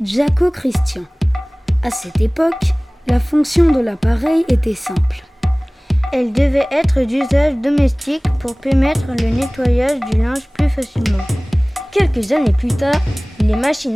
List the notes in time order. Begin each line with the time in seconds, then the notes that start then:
0.28 kick
0.75 kick, low woodblock
1.21 kick
1.35 low woodblock
1.68 kick
1.92 low woodblock
2.15 kick
2.52 low woodblock
2.62 kick
3.09 kick, low woodblock
3.56 kick
3.69 low woodblock
4.03 kick
4.26 low woodblock
4.50 kick
4.86 low woodblock
4.96 kick
5.43 kick, low woodblock
5.90 kick
6.03 low woodblock
6.37 kick
6.61 low woodblock
6.84 kick
7.21 low woodblock
7.31 kick
7.78 kick
8.01 open hi-hat
8.25 kick, mid tom, low woodblock
8.48 open hi-hat
8.72 kick
8.85 low woodblock
8.95 mid tom, open hi-hat
9.18 kick, snare
9.32 mid tom
9.42 open hi-hat, low woodblock
9.65 kick
9.89 open hi-hat
10.02 low woodblock
10.12 kick
10.36 open hi-hat
10.59 kick, low woodblock
10.82 open hi-hat
10.96 mid tom
11.06 kick, snare
11.19 low woodblock
11.29 mid tom, open hi-hat
11.53 kick
11.76 open hi-hat, low woodblock
12.00 kick, mid tom
12.23 open hi-hat
12.36 low woodblock
12.46 kick
12.70 mid tom, open hi-hat
12.93 kick, snare, low woodblock
13.06 mid tom
13.17 open hi-hat
13.40 kick
13.53 low woodblock
13.64 open hi-hat